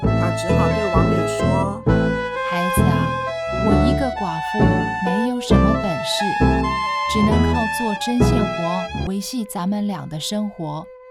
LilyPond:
<<
  \new Staff \with { instrumentName = "Violin" } { \time 4/4 \key a \minor \tempo 4 = 132 a''2.~ a''8 r8 | gis''1 | fis''1 | a''1 |
gis''1 | }
  \new Staff \with { instrumentName = "Bandoneon" } { \time 4/4 \key a \minor e''2.~ e''8 r8 | b'4 c''2 e''4~ | e''4 a''2~ a''8 r8 | d''8 e''4 gis''4 c'''4. |
b''8 a''4 gis''8 e''4. r8 | }
  \new Staff \with { instrumentName = "Hollow-body jazz guitar" } { \time 4/4 \key a \minor r4 b'16 b'16 c''8.~ c''32 a'32 gis'8 c''4 | r1 | r2. b'4 | c''8. r2. r16 |
r1 | }
  \new Staff \with { instrumentName = "Bandoneon" } { \time 4/4 \key a \minor r1 | <a c' e'>8 r4. <a c' e'>8 r4. | <a d' fis'>8 r4. <a d' fis'>8 r4. | <a c' e'>8 r4. <a c' e'>8 r4. |
<gis b e'>8 r4. <gis b e'>8 r4. | }
  \new Staff \with { instrumentName = "Grand piano" } { \clef bass \time 4/4 \key a \minor <a,, a, e a c' a'>8 r8 <e,, e, e a c' a'>8 r8 <a,, a, e a c' a'>8 r8 <e,, e, e a c' a'>8 r8 | <a,, a, e a c' a'>8 r4. <e,, e, e a c' a'>8 r4 r32 b,,32 c,32 cis,32 | <d, d fis a d' a'>8 r4. <a,, a, fis a d' a'>8 r4. | <c, c e a c' a'>8 r4. <c, c e a c' a'>8 r4 r32 cis,32 d,32 dis,32 |
<e, e gis b gis'>8 r4. <b,, b, e gis b gis'>8 r4 r32 cis,32 d,32 r32 | }
  \new Staff \with { instrumentName = "Double bass" } { \clef bass \time 4/4 \key a \minor a,,8 r8 e,,8 r8 a,,8 r8 e,,8 r8 | a,,8 r4. e,,8 r4 c,8 | d,8 r4. a,,8 r4. | c,8 r4. c,8 r4 d,8 |
e,8 r4. b,,8 r4 d,8 | }
>>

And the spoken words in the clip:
她只好对王冕说：“孩子啊，我一个寡妇，没有什么本事，只能靠做针线活维系咱们俩的生活，